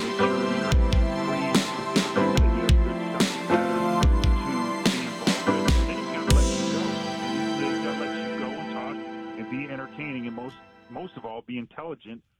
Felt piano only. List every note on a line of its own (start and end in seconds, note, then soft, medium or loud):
0.00 0.17 G3 medium
0.00 0.18 B3 medium
0.00 0.18 C4 medium
0.00 0.19 E4 medium
0.19 0.68 G3 medium
0.19 0.69 B3 medium
0.19 0.70 C4 medium
0.19 0.70 G4 medium
0.70 2.13 G3 medium
0.70 2.14 B3 medium
0.70 2.15 C4 medium
0.74 2.15 E4 medium
2.16 2.34 G3 medium
2.16 2.35 B3 medium
2.16 2.35 C4 medium
2.16 2.35 E4 medium
2.35 3.48 F3 medium
2.35 3.49 A3 medium
2.35 3.49 C4 medium
2.35 3.50 E4 medium
3.50 3.99 F3 medium
3.50 4.00 A3 medium
3.50 4.01 C4 medium
3.50 4.01 F4 loud
4.01 5.44 G3 medium
4.01 5.45 B3 medium
4.01 5.46 D4 medium
4.05 5.46 E4 medium
5.47 5.64 G3 medium
5.47 5.66 B3 medium
5.47 5.66 D4 medium
5.47 5.66 E4 medium
5.65 5.79 G3 medium
5.65 5.80 B3 medium
5.71 5.82 E4 medium
6.27 10.44 G3 medium
6.27 10.45 B3 medium
6.31 10.46 C4 medium
6.31 10.47 E4 medium